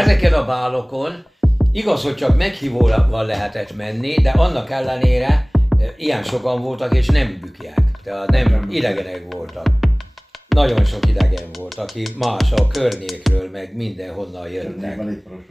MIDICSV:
0, 0, Header, 1, 2, 480
1, 0, Start_track
1, 0, Tempo, 342857
1, 87, Time_signature, 4, 2, 24, 8
1, 18752, End_track
2, 0, Start_track
2, 0, Title_t, "Drums"
2, 87, Note_on_c, 9, 36, 113
2, 87, Note_on_c, 9, 42, 82
2, 227, Note_off_c, 9, 36, 0
2, 227, Note_off_c, 9, 42, 0
2, 326, Note_on_c, 9, 42, 63
2, 327, Note_on_c, 9, 36, 102
2, 466, Note_off_c, 9, 42, 0
2, 467, Note_off_c, 9, 36, 0
2, 567, Note_on_c, 9, 42, 87
2, 707, Note_off_c, 9, 42, 0
2, 807, Note_on_c, 9, 42, 57
2, 947, Note_off_c, 9, 42, 0
2, 1046, Note_on_c, 9, 42, 84
2, 1186, Note_off_c, 9, 42, 0
2, 1286, Note_on_c, 9, 42, 59
2, 1426, Note_off_c, 9, 42, 0
2, 1526, Note_on_c, 9, 42, 84
2, 1666, Note_off_c, 9, 42, 0
2, 1766, Note_on_c, 9, 42, 61
2, 1906, Note_off_c, 9, 42, 0
2, 2006, Note_on_c, 9, 42, 82
2, 2007, Note_on_c, 9, 36, 110
2, 2146, Note_off_c, 9, 42, 0
2, 2147, Note_off_c, 9, 36, 0
2, 2246, Note_on_c, 9, 42, 61
2, 2247, Note_on_c, 9, 36, 94
2, 2386, Note_off_c, 9, 42, 0
2, 2387, Note_off_c, 9, 36, 0
2, 2486, Note_on_c, 9, 42, 83
2, 2626, Note_off_c, 9, 42, 0
2, 2727, Note_on_c, 9, 42, 56
2, 2867, Note_off_c, 9, 42, 0
2, 2966, Note_on_c, 9, 42, 88
2, 3106, Note_off_c, 9, 42, 0
2, 3206, Note_on_c, 9, 42, 59
2, 3207, Note_on_c, 9, 36, 96
2, 3346, Note_off_c, 9, 42, 0
2, 3347, Note_off_c, 9, 36, 0
2, 3446, Note_on_c, 9, 42, 82
2, 3586, Note_off_c, 9, 42, 0
2, 3686, Note_on_c, 9, 42, 60
2, 3826, Note_off_c, 9, 42, 0
2, 3926, Note_on_c, 9, 36, 111
2, 3926, Note_on_c, 9, 42, 81
2, 4066, Note_off_c, 9, 36, 0
2, 4066, Note_off_c, 9, 42, 0
2, 4166, Note_on_c, 9, 36, 96
2, 4166, Note_on_c, 9, 42, 62
2, 4306, Note_off_c, 9, 36, 0
2, 4306, Note_off_c, 9, 42, 0
2, 4406, Note_on_c, 9, 42, 87
2, 4546, Note_off_c, 9, 42, 0
2, 4645, Note_on_c, 9, 42, 58
2, 4785, Note_off_c, 9, 42, 0
2, 4886, Note_on_c, 9, 42, 86
2, 5026, Note_off_c, 9, 42, 0
2, 5126, Note_on_c, 9, 42, 60
2, 5266, Note_off_c, 9, 42, 0
2, 5366, Note_on_c, 9, 42, 91
2, 5506, Note_off_c, 9, 42, 0
2, 5606, Note_on_c, 9, 42, 62
2, 5746, Note_off_c, 9, 42, 0
2, 5846, Note_on_c, 9, 36, 108
2, 5846, Note_on_c, 9, 42, 89
2, 5986, Note_off_c, 9, 36, 0
2, 5986, Note_off_c, 9, 42, 0
2, 6086, Note_on_c, 9, 36, 97
2, 6086, Note_on_c, 9, 42, 68
2, 6226, Note_off_c, 9, 36, 0
2, 6226, Note_off_c, 9, 42, 0
2, 6325, Note_on_c, 9, 42, 92
2, 6465, Note_off_c, 9, 42, 0
2, 6566, Note_on_c, 9, 42, 60
2, 6706, Note_off_c, 9, 42, 0
2, 6806, Note_on_c, 9, 42, 93
2, 6946, Note_off_c, 9, 42, 0
2, 7046, Note_on_c, 9, 36, 95
2, 7046, Note_on_c, 9, 42, 65
2, 7186, Note_off_c, 9, 36, 0
2, 7186, Note_off_c, 9, 42, 0
2, 7286, Note_on_c, 9, 42, 92
2, 7406, Note_on_c, 9, 36, 59
2, 7426, Note_off_c, 9, 42, 0
2, 7527, Note_on_c, 9, 42, 62
2, 7546, Note_off_c, 9, 36, 0
2, 7667, Note_off_c, 9, 42, 0
2, 7766, Note_on_c, 9, 36, 110
2, 7766, Note_on_c, 9, 42, 87
2, 7906, Note_off_c, 9, 36, 0
2, 7906, Note_off_c, 9, 42, 0
2, 8006, Note_on_c, 9, 36, 100
2, 8007, Note_on_c, 9, 42, 67
2, 8146, Note_off_c, 9, 36, 0
2, 8147, Note_off_c, 9, 42, 0
2, 8247, Note_on_c, 9, 42, 94
2, 8387, Note_off_c, 9, 42, 0
2, 8486, Note_on_c, 9, 42, 66
2, 8626, Note_off_c, 9, 42, 0
2, 8727, Note_on_c, 9, 42, 94
2, 8867, Note_off_c, 9, 42, 0
2, 8967, Note_on_c, 9, 42, 65
2, 9107, Note_off_c, 9, 42, 0
2, 9207, Note_on_c, 9, 42, 92
2, 9347, Note_off_c, 9, 42, 0
2, 9447, Note_on_c, 9, 42, 68
2, 9587, Note_off_c, 9, 42, 0
2, 9687, Note_on_c, 9, 36, 112
2, 9687, Note_on_c, 9, 42, 91
2, 9827, Note_off_c, 9, 36, 0
2, 9827, Note_off_c, 9, 42, 0
2, 9926, Note_on_c, 9, 42, 68
2, 9927, Note_on_c, 9, 36, 105
2, 10066, Note_off_c, 9, 42, 0
2, 10067, Note_off_c, 9, 36, 0
2, 10167, Note_on_c, 9, 42, 91
2, 10307, Note_off_c, 9, 42, 0
2, 10407, Note_on_c, 9, 42, 64
2, 10547, Note_off_c, 9, 42, 0
2, 10646, Note_on_c, 9, 42, 93
2, 10786, Note_off_c, 9, 42, 0
2, 10886, Note_on_c, 9, 36, 102
2, 10887, Note_on_c, 9, 42, 66
2, 11026, Note_off_c, 9, 36, 0
2, 11027, Note_off_c, 9, 42, 0
2, 11127, Note_on_c, 9, 42, 93
2, 11267, Note_off_c, 9, 42, 0
2, 11367, Note_on_c, 9, 42, 68
2, 11507, Note_off_c, 9, 42, 0
2, 11606, Note_on_c, 9, 36, 118
2, 11607, Note_on_c, 9, 42, 89
2, 11746, Note_off_c, 9, 36, 0
2, 11747, Note_off_c, 9, 42, 0
2, 11846, Note_on_c, 9, 36, 109
2, 11847, Note_on_c, 9, 42, 67
2, 11986, Note_off_c, 9, 36, 0
2, 11987, Note_off_c, 9, 42, 0
2, 12086, Note_on_c, 9, 42, 93
2, 12226, Note_off_c, 9, 42, 0
2, 12326, Note_on_c, 9, 42, 64
2, 12466, Note_off_c, 9, 42, 0
2, 12566, Note_on_c, 9, 42, 91
2, 12706, Note_off_c, 9, 42, 0
2, 12806, Note_on_c, 9, 42, 64
2, 12946, Note_off_c, 9, 42, 0
2, 13047, Note_on_c, 9, 42, 94
2, 13187, Note_off_c, 9, 42, 0
2, 13286, Note_on_c, 9, 42, 64
2, 13426, Note_off_c, 9, 42, 0
2, 13526, Note_on_c, 9, 36, 118
2, 13526, Note_on_c, 9, 42, 86
2, 13666, Note_off_c, 9, 36, 0
2, 13666, Note_off_c, 9, 42, 0
2, 13766, Note_on_c, 9, 36, 107
2, 13767, Note_on_c, 9, 42, 65
2, 13906, Note_off_c, 9, 36, 0
2, 13907, Note_off_c, 9, 42, 0
2, 14007, Note_on_c, 9, 42, 89
2, 14147, Note_off_c, 9, 42, 0
2, 14247, Note_on_c, 9, 42, 58
2, 14387, Note_off_c, 9, 42, 0
2, 14487, Note_on_c, 9, 42, 91
2, 14627, Note_off_c, 9, 42, 0
2, 14726, Note_on_c, 9, 36, 103
2, 14727, Note_on_c, 9, 42, 60
2, 14866, Note_off_c, 9, 36, 0
2, 14867, Note_off_c, 9, 42, 0
2, 14966, Note_on_c, 9, 42, 87
2, 15086, Note_on_c, 9, 36, 65
2, 15106, Note_off_c, 9, 42, 0
2, 15207, Note_on_c, 9, 42, 62
2, 15226, Note_off_c, 9, 36, 0
2, 15347, Note_off_c, 9, 42, 0
2, 15446, Note_on_c, 9, 36, 109
2, 15446, Note_on_c, 9, 42, 82
2, 15586, Note_off_c, 9, 36, 0
2, 15586, Note_off_c, 9, 42, 0
2, 15686, Note_on_c, 9, 36, 104
2, 15686, Note_on_c, 9, 42, 61
2, 15826, Note_off_c, 9, 36, 0
2, 15826, Note_off_c, 9, 42, 0
2, 15926, Note_on_c, 9, 42, 85
2, 16066, Note_off_c, 9, 42, 0
2, 16166, Note_on_c, 9, 42, 57
2, 16306, Note_off_c, 9, 42, 0
2, 16406, Note_on_c, 9, 42, 83
2, 16546, Note_off_c, 9, 42, 0
2, 16646, Note_on_c, 9, 42, 57
2, 16786, Note_off_c, 9, 42, 0
2, 16886, Note_on_c, 9, 42, 88
2, 17026, Note_off_c, 9, 42, 0
2, 17126, Note_on_c, 9, 42, 62
2, 17266, Note_off_c, 9, 42, 0
2, 17366, Note_on_c, 9, 36, 111
2, 17366, Note_on_c, 9, 42, 83
2, 17506, Note_off_c, 9, 36, 0
2, 17506, Note_off_c, 9, 42, 0
2, 17607, Note_on_c, 9, 36, 100
2, 17607, Note_on_c, 9, 42, 62
2, 17747, Note_off_c, 9, 36, 0
2, 17747, Note_off_c, 9, 42, 0
2, 17847, Note_on_c, 9, 42, 82
2, 17987, Note_off_c, 9, 42, 0
2, 18087, Note_on_c, 9, 42, 61
2, 18227, Note_off_c, 9, 42, 0
2, 18327, Note_on_c, 9, 42, 88
2, 18467, Note_off_c, 9, 42, 0
2, 18567, Note_on_c, 9, 36, 95
2, 18567, Note_on_c, 9, 42, 59
2, 18707, Note_off_c, 9, 36, 0
2, 18707, Note_off_c, 9, 42, 0
2, 18752, End_track
0, 0, End_of_file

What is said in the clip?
ezeken a bálokon igaz, hogy csak meghívóval lehetett menni, de annak ellenére e, ilyen sokan voltak, és nem bükiek, tehát nem, nem idegenek voltak nagyon sok idegen volt, aki más a környékről, meg mindenhonnan jöttek.